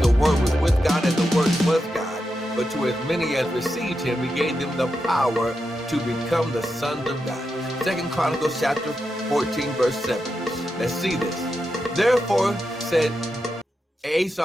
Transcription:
Already playing: D4 D5 F5 G5
0.04 D2, kick, closed hi-hat
0.25 cross-stick, snare, closed hi-hat
0.36 closed hi-hat
0.47 D2, closed hi-hat
0.68 F2, kick, closed hi-hat
0.89 snare, closed hi-hat
1.03 snare
1.10 closed hi-hat
1.18 snare
1.32 snare, closed hi-hat
1.43 snare, closed hi-hat
1.53 open hi-hat
1.60 snare
1.74 A3 A4 C5 E5, closed hi-hat, crash
1.96 cross-stick, closed hi-hat
2.07 closed hi-hat
2.17 closed hi-hat
2.38 closed hi-hat
2.59 closed hi-hat
2.81 closed hi-hat
3.02 closed hi-hat
3.13 closed hi-hat
3.23 cross-stick, closed hi-hat
3.44 F3 C4 F5, closed hi-hat
3.66 cross-stick, closed hi-hat
3.77 closed hi-hat
3.87 closed hi-hat
4.08 closed hi-hat
4.30 closed hi-hat
4.41 cross-stick
4.51 closed hi-hat
4.72 closed hi-hat
4.83 closed hi-hat
4.93 cross-stick, closed hi-hat
5.04 cross-stick
5.15 A#2 A#3 D5, closed hi-hat
5.36 cross-stick, closed hi-hat
5.47 closed hi-hat
5.57 closed hi-hat
5.79 closed hi-hat
6.00 closed hi-hat
6.21 closed hi-hat
6.42 closed hi-hat
6.53 closed hi-hat
6.64 cross-stick, closed hi-hat
6.85 C3 C4 G4 E5, closed hi-hat
7.06 cross-stick, closed hi-hat
7.17 closed hi-hat
7.27 closed hi-hat
7.49 closed hi-hat
7.70 closed hi-hat
7.81 cross-stick
7.91 closed hi-hat
8.13 closed hi-hat
8.24 closed hi-hat
8.34 cross-stick, closed hi-hat
8.45 cross-stick
8.55 A3 A4 C5, closed hi-hat
8.76 cross-stick, closed hi-hat
8.87 closed hi-hat
8.98 closed hi-hat
9.19 closed hi-hat
9.40 closed hi-hat
9.62 closed hi-hat
9.83 closed hi-hat
9.94 closed hi-hat
10.04 cross-stick, closed hi-hat
10.25 F3 C4 F5, closed hi-hat
10.47 cross-stick, closed hi-hat
10.58 closed hi-hat
10.68 closed hi-hat
10.89 closed hi-hat
11.11 closed hi-hat
11.21 cross-stick
11.32 closed hi-hat
11.53 closed hi-hat
11.64 closed hi-hat
11.74 cross-stick, closed hi-hat
11.85 cross-stick
11.96 A#2 A#3 D5, closed hi-hat
12.17 cross-stick, closed hi-hat
12.28 closed hi-hat
12.38 closed hi-hat
12.59 closed hi-hat
12.81 closed hi-hat
13.02 closed hi-hat
13.23 closed hi-hat
13.34 closed hi-hat
13.45 cross-stick, closed hi-hat

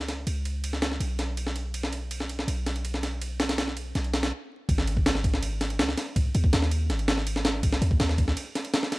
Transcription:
Already playing: C#2
0.08 snare, ride
0.27 C#2, ride
0.45 ride
0.64 ride
0.73 snare
0.82 snare, ride
0.92 snare
1.00 B1, ride
1.19 snare, ride
1.37 ride
1.47 snare
1.56 ride
1.74 ride
1.83 snare
1.93 ride
2.11 ride
2.20 snare
2.29 ride
2.39 snare
2.48 B1, ride
2.66 snare, ride
2.76 ride
2.85 ride
2.94 snare
3.03 snare, ride
3.21 ride
3.40 snare, ride
3.49 snare, ride
3.58 snare, ride
3.68 snare
3.77 ride
3.95 B1, snare, ride
4.04 ride
4.14 snare, ride
4.23 snare, ride
4.69 G#1, kick, ride
4.78 snare
4.87 ride
4.97 kick
5.06 snare, ride
5.15 snare
5.24 kick, ride
5.34 snare
5.43 ride
5.61 snare, ride
5.70 ride
5.79 C#2, snare, ride
5.89 snare
5.98 snare, ride
6.16 kick, ride
6.35 D#2, ride
6.44 kick
6.53 D#2, snare, ride
6.62 snare
6.71 ride
6.90 G#1, snare, ride
6.99 ride
7.08 snare, ride
7.18 snare
7.27 ride
7.36 snare
7.45 snare, ride
7.63 kick, ride
7.73 snare
7.82 D#2, ride
7.91 kick
8.00 D#2, snare, ride
8.09 snare
8.18 kick, ride
8.28 snare
8.37 ride
8.55 snare, ride
8.65 ride
8.74 snare, ride
8.83 snare
8.92 snare, ride

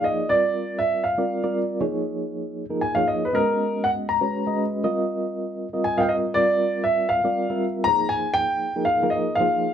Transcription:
Already playing: F3 A#3 D#4 G#4 D5
0.04 D#5
0.29 G3 C4 F4 A#4 D5
0.79 E5
1.04 F5
1.18 G3 C4 F4 A#4 D5
1.43 G3 C4 F4 A#4 D5
1.81 F3 A#3 D#4 G#4 C#5
2.70 F3 A#3 D#4 G#4 A#4
2.81 G#5
2.95 F3 A#3 D#4 G#4 C#5 F5
3.08 D#5
3.25 B4
3.33 G#3 B3 C#4 F#4 A#4 D#5
3.84 F#5
4.09 A#5
4.21 G#3 C#4 F#4 B4 C#5
4.46 G#3 C#4 F#4 B4 D#5
4.84 G3 C4 F4 A#4 D#5
5.73 G3 C4 F4 A#4 D#5
5.84 G#5
5.98 G3 C4 F4 A#4 D#5 F5 G5
6.03 F5
6.09 D#5
6.34 G3 C4 F4 A#4 D5
6.84 E5
7.09 F5
7.24 G3 C4 F4 A#4 D5
7.50 G3 C4 F4 A#4 E5
7.84 F3 A#3 D#4 G#4 C5 A#5
8.09 G#5
8.34 G5
8.76 F3 A#3 D#4 G#4 A#4
8.85 F5
9.02 F3 A#3 D#4 G#4 A#4
9.10 D#5
9.35 F5
9.40 F3 A#3 D#4 G#4 C5

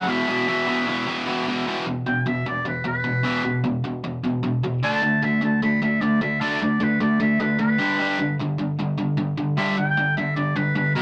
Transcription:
Already playing: F#5
0.07 E2 B2 E3 E5
0.27 E2 B2 E3
0.48 E2 B2 E3
0.67 E2 B2 E3
0.88 E2 B2 E3
1.07 E2 B2 E3
1.27 E2 B2 E3
1.47 E2 B2 E3
1.67 E2 B2 E3
1.86 E2 B2
2.06 E2 B2 G5
2.26 E2 B2 E5
2.46 E2 B2 D5
2.65 E2 B2 B4
2.84 E2 B2 B4
3.04 E2 B2
3.24 E2 B2 E3
3.44 E2 B2
3.64 E2 B2
3.84 E2 B2
4.04 E2 B2
4.24 E2 B2
4.43 E2 B2
4.64 E2 B2
4.83 D3 A3 D4 A5
5.03 D3 A3
5.23 D3 A3 E5
5.42 D3 A3 A5
5.63 D3 A3 B5
5.82 D3 A3 E5
6.01 D3 A3 D5
6.21 D3 A3 E5
6.40 D3 A3 D4 A5
6.62 D3 A3 D5
6.80 D3 A3 B4
7.00 D3 A3 D5
7.20 D3 A3 E5
7.40 D3 A3 B4
7.58 D3 A3 B4
7.78 G2 D3 G3
7.99 G2 D3 G3
8.19 G2 D3
8.39 G2 D3
8.58 G2 D3
8.79 G2 D3
8.98 G2 D3
9.17 G2 D3
9.38 G2 D3
9.57 G2 D3 G3 E5
9.78 G2 D3 G5
9.97 G2 D3
10.17 G2 D3 E5
10.36 G2 D3 D5
10.56 G2 D3 B4
10.75 G2 D3 B4
10.95 B2 F#3 B3 B4

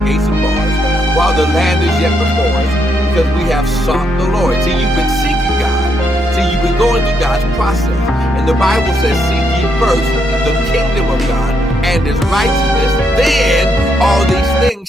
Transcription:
Already playing: G#1 D#3 G#3 C4 G4
0.31 D#4 D#5
0.58 G#1 G5
0.84 C5
1.35 D#2 D#4
1.88 G#3 F5
2.39 C2
2.69 D#5
3.41 D#1
3.92 F1 D#3 F3 F4
4.46 C4 D#5
4.71 F1
4.76 G5
4.97 D#4
5.49 C2 G#4
5.99 A#3 C5 F5
6.53 F1
6.81 D#5
7.57 A#1
8.08 C2 C3 E3 C4 G4
8.60 G3 E5
8.85 C2 G5
9.12 E3 F5
9.63 G1 G4 E5
10.15 A#4
10.67 E1
11.20 snare
11.69 F1, mid tom
11.96 floor tom
12.22 G1 C#3 G3 A#3 A#4 G5, kick, floor tom, crash
12.48 C#4
12.74 A#4
12.98 G1 C#5 E5, floor tom
13.25 A#4, snare
13.51 C#5
13.76 C#2 C#4, floor tom
14.03 C#5 F5
14.29 C#4 G5, kick
14.55 C#5

